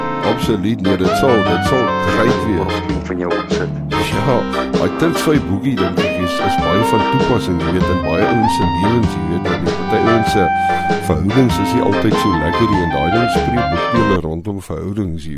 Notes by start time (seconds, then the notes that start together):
Already playing: F2 A#2 D3 D#4 F4 A4 C5
0.22 F2 D3 D#4 G4 A4 C5, closed hi-hat
0.42 F2 A2 D#3, kick, closed hi-hat
0.84 F2 D#3 D#4 G4 A4 C5, closed hi-hat
1.03 F2 G2 D#3 F5, snare, closed hi-hat
1.27 A4 B4 D5
1.44 F2 D#3 D#4 F4 G4 A4 D#5, closed hi-hat
1.48 F#5
1.64 F#2 C#3 D#4 F#4 A4, kick, closed hi-hat
1.68 D5
1.89 C5
2.07 F#2 C#3 D#4 G#4 A4 C5, snare, closed hi-hat
2.27 F2 F#2 D#3 D#4 F#4 A4, kick, snare, closed hi-hat
2.69 F#2 D#3 D#4 G#4 A4 C5, closed hi-hat
2.88 D#2 F#2 E3, kick, closed hi-hat
3.30 F#2 E3 D#4 G#4 A4 C5, closed hi-hat
3.50 D2 F#2 E3, snare, closed hi-hat
3.91 F#2 E3 D#4 F#4 G#4 A4 C5, closed hi-hat
4.11 C2 C3 G3 C4 E4 A#4, kick, closed hi-hat
4.53 C3 G3 E4 G4 A#4 D5, closed hi-hat
4.72 A1 C3 A3 C4 E4 G4, snare, closed hi-hat
5.14 C3 A3 E4 G4 A#4 D5, muted upright bass stroke, closed hi-hat
5.34 G1 C3 A#3, kick, closed hi-hat
5.77 C3 A#3 E4 G4 A#4 E5, closed hi-hat
5.95 A#1 C3 A#3, snare, closed hi-hat
6.00 D#5
6.20 D5
6.37 C3 A#3 C4 E4 G4 A#4 D5 G5, closed hi-hat
6.57 C2 C3 G3 C4 E4 A4, kick, closed hi-hat
6.62 D5
6.82 A#4
6.99 C3 G3 E4 G4 A#4 D5, snare, closed hi-hat
7.18 D2 C3 A3 C4 E4 A#4, kick, snare, closed hi-hat
7.60 C3 A3 E4 G4 A#4 D5, closed hi-hat
7.80 E2 C3 A#3 C5, kick, snare
8.03 D#5
8.21 C3 A#3 E4 G4 A#4 D5 G5, high tom
8.42 F2 C3 A#3 A#5, mid tom
8.62 mid tom
8.83 C3 A#3 C4 E4 G4 A#4 D5
9.03 G2 D3 B3 F4 G4, kick, closed hi-hat
9.45 G2 D3 F4 A4 B4 D5, snare, closed hi-hat
9.64 F#2 G2 E3 B3 F4 G4, snare, closed hi-hat
9.88 G5
10.06 G2 E3 F4 A4 B4 D5 E5 G5, closed hi-hat
10.27 F2 G2 F3, kick, closed hi-hat
10.68 G2 F3 F4 A4 B4 D5, closed hi-hat
10.88 G2 F3, snare, closed hi-hat
11.28 G2 F3 B3 F4 G4 A4 B4 D5, closed hi-hat
11.48 F2 C3 D#4 F4 A4, kick, closed hi-hat
11.91 F2 C3 G4 A4 C5 D#5, snare, closed hi-hat
12.10 D#2 F2 D3 D#4 F4 A4, kick, snare, closed hi-hat
12.14 G5 A5 C6
12.35 A5
12.53 F2 D3 G4 A4 C5 D#5 C6, closed hi-hat
12.72 C2 F2 D#3 A5, kick, closed hi-hat
12.93 G5
13.13 F2 D#3 G4 A4 C5 D#5 F5, closed hi-hat
13.32 D2 F2 D#3 G5, snare, closed hi-hat
13.56 C5 D5 F5
13.73 F2 D#3 D#4 F4 G4 A4 C5 D5 D#5, muted upright bass stroke, closed hi-hat
13.94 C2 C3 G3 C4 E4 A#4 C5, kick, closed hi-hat